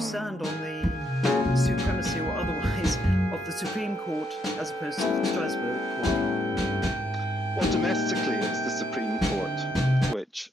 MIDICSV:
0, 0, Header, 1, 6, 480
1, 0, Start_track
1, 0, Tempo, 804290
1, 258, Time_signature, 4, 2, 24, 8
1, 2176, Tempo, 795756
1, 6089, End_track
2, 0, Start_track
2, 0, Title_t, "Saxophone section"
2, 0, Program_c, 0, 65
2, 0, Note_on_c, 0, 73, 47
2, 0, Note_on_c, 0, 75, 49
2, 0, Note_on_c, 0, 77, 60
2, 162, Note_off_c, 0, 73, 0
2, 162, Note_off_c, 0, 75, 0
2, 162, Note_off_c, 0, 77, 0
2, 263, Note_on_c, 0, 70, 46
2, 269, Note_on_c, 0, 68, 51
2, 270, Note_on_c, 0, 77, 55
2, 270, Note_on_c, 0, 80, 63
2, 2159, Note_off_c, 0, 70, 0
2, 2162, Note_off_c, 0, 68, 0
2, 2162, Note_off_c, 0, 80, 0
2, 2163, Note_off_c, 0, 77, 0
2, 2175, Note_on_c, 0, 79, 68
2, 2177, Note_on_c, 0, 71, 54
2, 2180, Note_on_c, 0, 61, 62
2, 2183, Note_on_c, 0, 69, 53
2, 4075, Note_off_c, 0, 71, 0
2, 4077, Note_off_c, 0, 61, 0
2, 4078, Note_off_c, 0, 69, 0
2, 4097, Note_on_c, 0, 48, 65
2, 4098, Note_on_c, 0, 70, 59
2, 4103, Note_on_c, 0, 80, 54
2, 5907, Note_off_c, 0, 70, 0
2, 5907, Note_off_c, 0, 80, 0
2, 6010, Note_on_c, 0, 69, 57
2, 6010, Note_on_c, 0, 75, 54
2, 6089, Note_off_c, 0, 48, 0
2, 6089, Note_off_c, 0, 69, 0
2, 6089, Note_off_c, 0, 75, 0
2, 6089, Note_off_c, 0, 79, 0
2, 6089, End_track
3, 0, Start_track
3, 0, Title_t, "Tenor saxophone"
3, 0, Program_c, 1, 66
3, 0, Note_on_c, 1, 61, 71
3, 82, Note_off_c, 1, 61, 0
3, 6089, End_track
4, 0, Start_track
4, 0, Title_t, "Grand piano"
4, 0, Program_c, 2, 0
4, 0, Control_c, 2, 64, 127
4, 0, Note_on_c, 2, 51, 41
4, 0, Note_on_c, 2, 56, 41
4, 0, Note_on_c, 2, 59, 41
4, 0, Note_on_c, 2, 61, 39
4, 0, Note_on_c, 2, 65, 42
4, 260, Note_off_c, 2, 51, 0
4, 260, Note_off_c, 2, 56, 0
4, 261, Note_off_c, 2, 59, 0
4, 262, Note_off_c, 2, 65, 0
4, 264, Note_off_c, 2, 61, 0
4, 266, Control_c, 2, 64, 0
4, 354, Control_c, 2, 64, 127
4, 740, Note_on_c, 2, 54, 39
4, 740, Note_on_c, 2, 58, 39
4, 741, Note_on_c, 2, 56, 38
4, 742, Note_on_c, 2, 65, 44
4, 749, Note_on_c, 2, 61, 39
4, 1028, Note_off_c, 2, 54, 0
4, 1028, Note_off_c, 2, 56, 0
4, 1028, Note_off_c, 2, 58, 0
4, 1029, Note_off_c, 2, 65, 0
4, 1033, Note_off_c, 2, 61, 0
4, 2182, Control_c, 2, 64, 0
4, 2269, Control_c, 2, 64, 127
4, 2987, Note_on_c, 2, 55, 46
4, 2989, Note_on_c, 2, 57, 41
4, 2996, Note_on_c, 2, 61, 41
4, 2999, Note_on_c, 2, 59, 43
4, 3000, Note_on_c, 2, 64, 50
4, 3588, Note_off_c, 2, 55, 0
4, 3589, Note_off_c, 2, 57, 0
4, 3592, Note_off_c, 2, 61, 0
4, 3594, Note_off_c, 2, 59, 0
4, 3594, Note_off_c, 2, 64, 0
4, 3610, Note_on_c, 2, 55, 45
4, 3611, Note_on_c, 2, 57, 44
4, 3614, Note_on_c, 2, 59, 43
4, 3616, Note_on_c, 2, 61, 42
4, 3625, Note_on_c, 2, 64, 50
4, 4091, Note_off_c, 2, 55, 0
4, 4092, Note_off_c, 2, 57, 0
4, 4093, Note_off_c, 2, 59, 0
4, 4094, Note_off_c, 2, 61, 0
4, 4099, Note_off_c, 2, 64, 0
4, 4102, Control_c, 2, 64, 0
4, 4221, Control_c, 2, 64, 127
4, 4563, Note_on_c, 2, 56, 38
4, 4564, Note_on_c, 2, 55, 39
4, 4567, Note_on_c, 2, 58, 35
4, 4570, Note_on_c, 2, 60, 39
4, 4577, Note_on_c, 2, 63, 42
4, 4856, Note_off_c, 2, 56, 0
4, 4857, Note_off_c, 2, 55, 0
4, 4859, Note_off_c, 2, 58, 0
4, 4860, Note_off_c, 2, 60, 0
4, 4863, Note_off_c, 2, 63, 0
4, 6021, Control_c, 2, 64, 0
4, 6089, End_track
5, 0, Start_track
5, 0, Title_t, "Upright bass"
5, 0, Program_c, 3, 32
5, 497, Note_on_c, 3, 51, 74
5, 621, Note_off_c, 3, 51, 0
5, 621, Note_on_c, 3, 48, 56
5, 745, Note_off_c, 3, 48, 0
5, 745, Note_on_c, 3, 49, 64
5, 863, Note_off_c, 3, 49, 0
5, 866, Note_on_c, 3, 48, 66
5, 984, Note_off_c, 3, 48, 0
5, 988, Note_on_c, 3, 46, 72
5, 1099, Note_off_c, 3, 46, 0
5, 1107, Note_on_c, 3, 44, 61
5, 1199, Note_off_c, 3, 44, 0
5, 1228, Note_on_c, 3, 46, 63
5, 1344, Note_off_c, 3, 46, 0
5, 1348, Note_on_c, 3, 37, 35
5, 1448, Note_off_c, 3, 37, 0
5, 1451, Note_on_c, 3, 41, 55
5, 1570, Note_off_c, 3, 41, 0
5, 1575, Note_on_c, 3, 44, 68
5, 1673, Note_off_c, 3, 44, 0
5, 1703, Note_on_c, 3, 46, 72
5, 1810, Note_off_c, 3, 46, 0
5, 1814, Note_on_c, 3, 42, 67
5, 1923, Note_off_c, 3, 42, 0
5, 3632, Note_on_c, 3, 45, 71
5, 3935, Note_off_c, 3, 45, 0
5, 3942, Note_on_c, 3, 43, 62
5, 4092, Note_off_c, 3, 43, 0
5, 4098, Note_on_c, 3, 44, 65
5, 4550, Note_off_c, 3, 44, 0
5, 4585, Note_on_c, 3, 46, 58
5, 5355, Note_off_c, 3, 46, 0
5, 5534, Note_on_c, 3, 50, 79
5, 5846, Note_off_c, 3, 50, 0
5, 5859, Note_on_c, 3, 48, 78
5, 6010, Note_off_c, 3, 48, 0
5, 6021, Note_on_c, 3, 50, 73
5, 6089, Note_off_c, 3, 50, 0
5, 6089, End_track
6, 0, Start_track
6, 0, Title_t, "Drums"
6, 259, Note_on_c, 9, 25, 44
6, 259, Note_on_c, 9, 38, 34
6, 319, Note_off_c, 9, 38, 0
6, 736, Note_on_c, 9, 38, 53
6, 796, Note_off_c, 9, 38, 0
6, 1060, Note_on_c, 9, 38, 32
6, 1120, Note_off_c, 9, 38, 0
6, 1220, Note_off_c, 9, 25, 0
6, 1220, Note_on_c, 9, 25, 38
6, 1220, Note_on_c, 9, 38, 33
6, 1280, Note_off_c, 9, 38, 0
6, 1694, Note_on_c, 9, 38, 55
6, 1754, Note_off_c, 9, 38, 0
6, 2175, Note_off_c, 9, 25, 0
6, 2175, Note_on_c, 9, 25, 42
6, 2175, Note_on_c, 9, 38, 40
6, 2235, Note_off_c, 9, 38, 0
6, 2655, Note_on_c, 9, 38, 58
6, 2715, Note_off_c, 9, 38, 0
6, 2978, Note_on_c, 9, 38, 36
6, 3038, Note_off_c, 9, 38, 0
6, 3132, Note_off_c, 9, 25, 0
6, 3132, Note_on_c, 9, 25, 37
6, 3132, Note_on_c, 9, 38, 37
6, 3193, Note_off_c, 9, 38, 0
6, 3616, Note_on_c, 9, 38, 56
6, 3676, Note_off_c, 9, 38, 0
6, 3939, Note_on_c, 9, 38, 38
6, 3999, Note_off_c, 9, 38, 0
6, 4090, Note_off_c, 9, 25, 0
6, 4090, Note_on_c, 9, 25, 48
6, 4090, Note_on_c, 9, 38, 38
6, 4150, Note_off_c, 9, 38, 0
6, 4567, Note_on_c, 9, 38, 60
6, 4628, Note_off_c, 9, 38, 0
6, 4890, Note_on_c, 9, 38, 33
6, 4950, Note_off_c, 9, 38, 0
6, 5050, Note_off_c, 9, 25, 0
6, 5050, Note_on_c, 9, 25, 39
6, 5050, Note_on_c, 9, 38, 39
6, 5111, Note_off_c, 9, 38, 0
6, 5536, Note_on_c, 9, 38, 59
6, 5596, Note_off_c, 9, 38, 0
6, 5859, Note_on_c, 9, 38, 37
6, 5919, Note_off_c, 9, 38, 0
6, 6017, Note_off_c, 9, 25, 0
6, 6017, Note_on_c, 9, 25, 47
6, 6017, Note_on_c, 9, 38, 39
6, 6077, Note_off_c, 9, 38, 0
6, 6089, Note_off_c, 9, 25, 0
6, 6089, End_track
0, 0, End_of_file